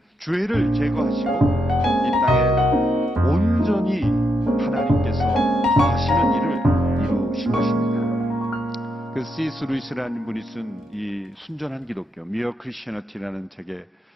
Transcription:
0.53 0.91 A#1 medium
0.97 1.27 G#3 soft
0.97 1.28 A#3 soft
0.97 1.28 C4 soft
0.97 1.28 C#4 soft
1.26 2.11 G#4 medium
1.26 2.10 C#5 medium
1.26 1.67 F5 medium
1.41 1.79 F1 medium
1.70 1.83 F#5 medium
1.84 2.15 G#3 soft
1.84 2.15 A#3 soft
1.84 2.15 C4 soft
1.84 2.15 C#4 soft
1.84 2.11 G#5 medium
2.13 2.28 A#5 medium
2.28 2.66 C2 medium
2.28 3.12 F#4 medium
2.28 2.57 A#4 medium
2.28 2.57 D#5 medium
2.57 3.12 A#4 medium
2.57 3.12 D#5 medium
2.57 3.11 F#5 medium
2.71 3.02 A#3 soft
2.71 3.02 C4 soft
2.71 3.02 D#4 medium
3.16 3.53 F2 medium
3.59 3.89 F3 soft
3.59 3.90 A3 soft
3.59 3.90 D#4 medium
4.02 4.40 A#1 medium
4.46 4.77 G#3 soft
4.46 4.77 A#3 medium
4.46 4.77 C4 soft
4.46 4.77 C#4 medium
4.76 5.60 G#4 medium
4.76 5.60 C#5 medium
4.76 5.21 F5 medium
4.90 5.28 F1 medium
5.20 5.33 F#5 medium
5.34 5.64 G#3 soft
5.34 5.64 A#3 soft
5.34 5.64 C4 soft
5.34 5.65 C#4 medium
5.34 5.62 G#5 medium
5.64 5.77 A#5 medium
5.76 6.15 F1 medium
5.76 6.08 F5 medium
5.76 5.86 C#6 loud
5.80 6.62 G#5 medium
6.09 6.91 C#5 medium
6.09 6.91 F5 medium
6.09 6.62 A#5 medium
6.21 6.51 G#3 medium
6.21 6.51 A#3 soft
6.21 6.52 C4 soft
6.21 6.52 C#4 medium
6.65 7.02 F1 medium
6.65 7.03 F2 medium
7.08 7.39 G#3 soft
7.08 7.39 A#3 soft
7.08 7.39 C4 soft
7.08 7.39 C#4 soft
7.46 10.75 A#2 medium
7.46 10.79 G#3 medium
7.54 10.83 A#3 medium
7.54 10.87 C#4 medium
7.54 8.40 C#6 medium
7.95 11.21 F4 soft
8.03 11.28 A#4 soft
8.11 11.36 C#5 soft
8.20 11.46 F5 soft
8.30 11.56 A#5 soft
8.41 11.67 C#6 soft
8.53 11.78 F6 soft

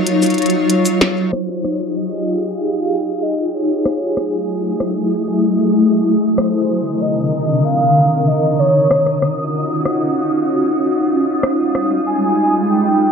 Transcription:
0.00 1.30 F#3 medium
0.00 1.29 D#4 medium
0.00 1.30 F4 medium
0.00 0.70 C#5 loud
0.00 1.30 C#5 loud
0.07 closed hi-hat medium
0.22 closed hi-hat soft
0.22 shaker medium
0.26 closed hi-hat soft
0.30 closed hi-hat soft
0.34 closed hi-hat soft
0.38 closed hi-hat soft
0.42 closed hi-hat soft
0.46 closed hi-hat soft
0.50 closed hi-hat soft
0.70 closed hi-hat medium
0.85 closed hi-hat medium
0.85 shaker medium
1.01 snare loud
1.33 3.83 D#4 medium
1.33 3.83 F4 medium
1.33 3.83 G4 medium
1.33 6.34 G#4 medium
1.33 1.97 C5 loud
1.33 13.12 D#6 medium
1.33 cross-stick medium
1.64 cross-stick soft
1.96 2.60 D#5 loud
2.59 3.24 F5 loud
3.22 3.55 D#5 loud
3.54 4.80 C#5 loud
3.85 6.36 F#3 medium
3.85 6.36 A3 medium
3.85 6.36 E4 medium
3.85 cross-stick medium
4.17 cross-stick soft
4.80 cross-stick medium
6.38 8.88 C3 medium
6.38 8.88 D3 medium
6.38 8.88 D#3 medium
6.38 8.88 A#4 medium
6.38 7.03 C5 loud
6.38 cross-stick medium
7.01 7.64 D#5 loud
7.64 8.29 F5 loud
8.27 8.59 D#5 loud
8.59 9.81 C#5 loud
8.91 11.41 C#4 medium
8.91 13.12 D#4 medium
8.91 13.12 F4 medium
8.91 11.41 F#4 medium
8.91 cross-stick medium
9.06 cross-stick soft
9.22 cross-stick soft
9.85 cross-stick medium
11.43 13.12 G3 medium
11.43 13.12 G#3 medium
11.43 cross-stick medium
11.75 cross-stick soft
12.06 12.71 G#5 loud
12.70 13.12 G5 loud

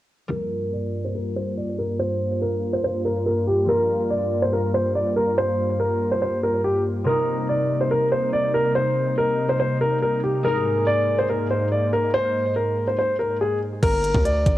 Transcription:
0.28 7.03 G2 medium
0.28 3.65 G3 medium
0.28 10.41 G3 medium
0.28 10.41 A#3 medium
0.28 3.64 F4 medium
0.28 7.03 F4 medium
0.28 0.70 A#4 loud
0.33 3.66 A#4 medium
0.73 1.03 D5 medium
1.04 1.13 C5 medium
1.15 1.32 A#4 medium
1.36 1.53 C5 medium
1.57 1.74 D5 medium
1.78 1.95 A#4 medium
1.99 2.39 C5 medium
2.42 2.72 A#4 medium
2.73 2.82 C5 medium
2.84 3.01 C5 medium
3.05 3.22 A#4 medium
3.26 3.43 A#4 medium
3.47 3.64 G4 medium
3.66 7.12 G3 medium
3.66 7.03 F4 medium
3.66 4.08 A#4 loud
3.71 7.04 A#4 medium
4.11 4.40 D5 medium
4.42 4.51 C5 medium
4.53 4.70 A#4 medium
4.74 4.91 C5 medium
4.95 5.12 D5 medium
5.16 5.33 A#4 medium
5.38 5.77 C5 loud
5.80 6.10 A#4 medium
6.12 6.20 C5 medium
6.22 6.39 C5 medium
6.43 6.60 A#4 medium
6.64 6.81 G4 medium
7.04 10.50 C3 medium
7.04 10.41 C3 medium
7.04 10.41 A#3 medium
7.04 13.79 D#4 medium
7.04 7.46 A#4 medium
7.09 10.42 D#4 medium
7.49 7.79 D5 medium
7.81 7.89 C5 medium
7.91 8.08 A#4 medium
8.12 8.29 C5 medium
8.33 8.50 D5 medium
8.54 8.71 A#4 medium
8.75 9.15 C5 medium
9.18 9.48 A#4 medium
9.49 9.58 C5 medium
9.60 9.77 C5 medium
9.81 9.98 A#4 medium
10.02 10.19 A#4 medium
10.24 10.40 G4 medium
10.43 13.79 G#2 medium
10.43 13.88 G#3 medium
10.43 13.79 G#3 medium
10.43 13.79 A#3 medium
10.43 13.79 D#4 medium
10.43 10.84 A#4 medium
10.48 13.80 A#4 medium
10.87 11.17 D5 medium
11.18 11.27 C5 medium
11.29 11.46 A#4 medium
11.50 11.67 C5 medium
11.72 11.88 D5 medium
11.93 12.09 A#4 medium
12.14 12.53 C5 loud
12.56 12.86 A#4 medium
12.87 12.96 C5 medium
12.99 13.15 C5 medium
13.19 13.36 A#4 medium
13.41 13.57 G#4 medium
13.82 14.13 G1 loud
13.82 14.22 A#4 loud
13.82 kick loud
13.82 closed hi-hat medium
13.82 crash medium
14.04 closed hi-hat medium
14.14 14.45 D2 loud
14.14 kick loud
14.25 14.55 D5 medium
14.25 closed hi-hat medium
14.46 14.58 G1 loud
14.46 kick loud
14.46 closed hi-hat medium

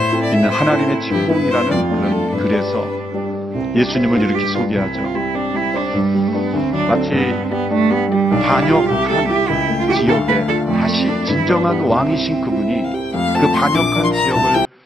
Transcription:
0.00 0.12 A2 medium
0.00 1.73 E4 medium
0.00 0.22 C5 medium
0.12 0.67 C4 soft
0.12 0.67 E4 soft
0.12 0.68 A4 soft
0.23 0.35 D5 medium
0.33 0.51 E5 medium
0.52 0.90 C5 medium
0.71 1.07 C4 soft
0.71 1.07 E4 soft
0.71 1.08 A4 soft
1.10 1.30 G2 soft
1.10 1.30 G4 medium
1.29 1.66 B3 soft
1.29 1.67 E4 soft
1.29 1.67 B4 soft
1.29 1.53 B4 medium
1.51 1.71 C5 medium
1.71 1.91 F2 soft
1.71 2.32 F4 medium
1.71 1.79 D5 medium
1.90 2.28 A3 soft
1.90 2.28 D4 soft
1.90 2.28 D5 soft
2.03 2.13 G4 soft
2.11 2.34 A4 soft
2.32 2.52 G2 soft
2.32 3.23 D4 soft
2.32 2.93 B4 medium
2.52 3.10 G3 soft
2.52 3.10 D4 soft
2.52 3.10 D5 soft
3.14 3.51 G3 soft
3.14 3.51 D4 soft
3.14 3.51 D5 soft
3.53 4.13 C2 soft
3.53 3.82 C4 soft
3.75 4.07 G3 soft
3.84 3.96 D4 soft
3.94 4.15 E4 soft
3.94 4.13 E4 soft
3.94 4.13 C5 soft
3.94 4.10 E5 soft
4.14 4.73 G2 soft
4.14 4.37 F4 medium
4.35 4.67 G3 soft
4.35 4.54 G4 medium
4.55 4.73 D4 soft
4.55 4.63 F4 soft
4.55 4.73 B4 soft
4.55 4.70 B4 soft
4.74 5.91 C2 soft
4.74 5.07 E4 medium
4.95 5.27 C4 soft
5.05 5.17 F4 medium
5.15 5.47 G3 soft
5.15 5.36 E4 medium
5.15 5.30 C5 soft
5.34 5.67 C4 soft
5.34 5.57 D4 medium
5.54 5.86 G3 soft
5.54 5.77 E4 medium
5.74 5.98 D4 medium
5.74 5.94 C5 soft
5.74 5.90 C5 soft
5.94 6.51 G2 soft
5.94 6.29 G3 medium
6.15 6.46 G3 soft
6.27 6.38 A3 soft
6.33 6.57 B3 medium
6.33 6.52 D4 soft
6.33 6.48 B4 medium
6.33 6.52 B4 soft
6.53 7.11 D2 soft
6.53 6.74 C4 medium
6.73 7.05 F#3 soft
6.73 6.93 D4 medium
6.93 7.02 C4 medium
6.93 7.11 D4 soft
6.93 7.11 A4 soft
6.93 7.08 D5 medium
7.12 8.27 G2 medium
7.12 7.45 B3 medium
7.31 7.63 D4 soft
7.43 7.52 C4 medium
7.51 7.83 G3 soft
7.51 7.72 B3 medium
7.51 7.67 D5 medium
7.71 7.93 A3 medium
7.71 8.03 D4 soft
7.90 8.23 G3 soft
7.90 8.11 B3 medium
8.11 8.33 G3 medium
8.11 8.31 G4 soft
8.11 8.26 D5 medium
8.31 8.88 B1 medium
8.31 8.63 D4 medium
8.31 8.91 F5 medium
8.51 8.82 G3 soft
8.62 8.70 E4 medium
8.69 8.89 F4 medium
8.69 8.88 F4 soft
8.69 8.88 G4 soft
8.89 9.47 C2 medium
8.89 9.09 G4 medium
8.89 9.48 E5 medium
9.09 9.42 G3 soft
9.09 9.28 A4 medium
9.28 9.47 E4 soft
9.28 9.50 G4 medium
9.28 9.47 G4 soft
9.48 10.07 C#2 soft
9.48 9.78 E4 medium
9.48 10.09 G5 medium
9.68 10.00 A3 soft
9.79 9.88 F4 medium
9.88 10.06 E4 soft
9.88 9.97 G4 medium
9.88 10.07 G4 soft
10.07 10.66 D2 medium
10.07 10.17 A4 medium
10.07 10.68 F5 soft
10.28 10.60 A3 soft
10.28 10.36 B4 medium
10.48 10.66 D4 soft
10.48 10.66 F4 soft
10.48 10.56 A4 medium
10.68 11.26 F2 soft
10.68 10.99 A3 medium
10.68 11.29 D5 soft
10.88 11.20 A3 soft
10.98 11.09 C4 medium
11.08 11.31 D4 medium
11.08 11.26 D4 soft
11.08 11.27 A4 soft
11.28 11.88 G2 soft
11.28 11.50 E4 medium
11.28 11.89 B4 soft
11.47 11.81 B3 soft
11.47 11.68 D4 medium
11.68 11.89 B3 soft
11.68 11.87 D4 soft
11.68 11.88 G4 soft
11.89 13.10 C2 soft
11.89 12.52 C4 soft
11.89 12.47 E5 soft
12.11 12.44 E4 soft
12.31 12.64 C4 soft
12.52 12.85 E4 soft
12.52 12.85 E5 soft
12.73 13.06 C4 soft
12.84 12.95 F5 soft
12.94 13.14 G4 soft
12.94 13.14 G5 soft
13.14 13.34 F2 medium
13.14 13.71 A3 medium
13.14 13.36 F5 medium
13.35 13.71 C4 soft
13.35 13.71 F4 soft
13.35 13.71 A4 soft
13.35 13.55 A5 medium
13.54 13.76 C6 medium
13.74 13.94 A#1 medium
13.74 14.31 F3 medium
13.74 14.04 D6 medium
13.95 14.31 D4 soft
13.95 14.31 F4 soft
13.95 14.32 A#4 soft
14.04 14.08 C6 medium
14.13 14.32 A#5 medium
14.33 14.55 C2 medium
14.33 14.65 E3 medium
14.33 14.56 A5 medium
14.54 14.65 C4 soft
14.54 14.65 E4 soft
14.54 14.65 G4 soft
14.54 14.65 G5 medium

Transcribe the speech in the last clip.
있는 하나님의 침공이라는 그런 글에서 예수님을 이렇게 소개하죠. 마치 반역한 지역에 다시 진정한 왕이신 그분이 그 반역한 지역을